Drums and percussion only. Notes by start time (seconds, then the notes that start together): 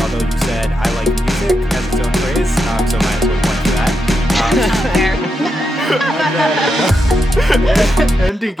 0.20 closed hi-hat
0.31 closed hi-hat
0.41 kick, snare, closed hi-hat
0.63 closed hi-hat
0.85 kick, snare, closed hi-hat
1.06 closed hi-hat
1.18 closed hi-hat
1.28 kick, snare
1.50 closed hi-hat
1.71 kick, snare, closed hi-hat
1.92 closed hi-hat
2.04 closed hi-hat
2.14 kick, snare, closed hi-hat
2.36 closed hi-hat
2.57 kick, snare, closed hi-hat
2.79 closed hi-hat
2.90 closed hi-hat
3.00 kick, snare
3.12 closed hi-hat
3.22 closed hi-hat
3.44 kick, snare, closed hi-hat
3.65 snare, closed hi-hat
3.77 closed hi-hat
3.87 kick, snare, closed hi-hat
4.08 snare, closed hi-hat
4.30 kick, snare, closed hi-hat
4.52 snare, closed hi-hat
4.63 closed hi-hat
4.73 kick, snare
4.95 snare, closed hi-hat
6.57 cross-stick
6.67 cross-stick
6.79 cross-stick
6.89 kick, closed hi-hat, crash
7.11 closed hi-hat
7.22 closed hi-hat
7.32 closed hi-hat
7.54 closed hi-hat
7.75 snare, closed hi-hat
7.97 closed hi-hat
8.08 closed hi-hat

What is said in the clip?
Although you said I like music as its own phrase, um, so minus one point for that. Um, and then uh, Andy gets.